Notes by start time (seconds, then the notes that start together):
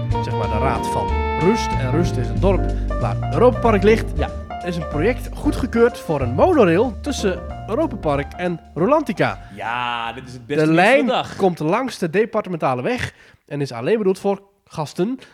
0.10 A2 A#3, hi-hat pedal, ride
0.14 A#4
0.31 A#3 A#4, ride
0.43 D2, ride
0.63 D3 G3 C4 F4
0.74 E2 A#3, hi-hat pedal, ride
0.78 A#4
1.08 D2 A3 A4, ride
1.40 C2, hi-hat pedal, ride
1.72 A#1, ride
1.92 D3 G3 C4 F4
2.03 A1, hi-hat pedal, ride
2.24 ride
2.35 G1, open hi-hat
2.56 D3 G3 C4 F4
2.69 closed hi-hat
2.88 D5, open hi-hat
3.00 A#1, open hi-hat
3.23 F5
3.32 closed hi-hat
3.37 C5
3.51 F#1 D5, open hi-hat
3.64 G1 F5, open hi-hat
3.86 E3 A3 D4 G4
3.97 closed hi-hat
4.15 D2 D5, open hi-hat
4.28 D2, open hi-hat
4.50 F5
4.61 C5, closed hi-hat
4.80 D5, open hi-hat
4.92 G1 F5, open hi-hat
5.25 closed hi-hat
5.44 G#1 D3 G3 C4 F4 D5, snare, open hi-hat
5.57 D2, open hi-hat
5.76 F5, snare
5.89 C5, closed hi-hat
6.09 D5, snare, open hi-hat
6.21 G2 F5, open hi-hat
6.41 kick
6.53 closed hi-hat
6.73 D5, open hi-hat
6.85 D2, open hi-hat
7.06 F5
7.17 C3 F3 A#3 E4 C5, closed hi-hat
7.37 D5, kick, open hi-hat
7.49 A#1 F5, open hi-hat
7.82 D3 G3 C4 F4, closed hi-hat
8.00 A1 F5
8.13 D2, open hi-hat
8.19 G5
8.34 F5
8.45 closed hi-hat
8.65 open hi-hat
8.77 G1, open hi-hat
9.01 F5
9.09 closed hi-hat
9.16 G5
9.29 F#1, open hi-hat
9.34 F5
9.41 A#1, open hi-hat
9.62 D3 G3 C4 F4
9.73 closed hi-hat
9.93 F5, open hi-hat
10.04 D2, open hi-hat
10.09 G5
10.27 F5
10.37 G#1 D3 G3 C4 F4, closed hi-hat
10.57 open hi-hat
10.69 A#1, open hi-hat
10.89 snare
11.02 F#1 G5, closed hi-hat
11.26 E5
11.33 D2, open hi-hat
11.39 F5
11.57 G5
11.66 A5, closed hi-hat
11.88 C6
11.98 A#1, open hi-hat
12.03 A#5
12.18 D3 G3 C4 F4
12.30 closed hi-hat
12.50 open hi-hat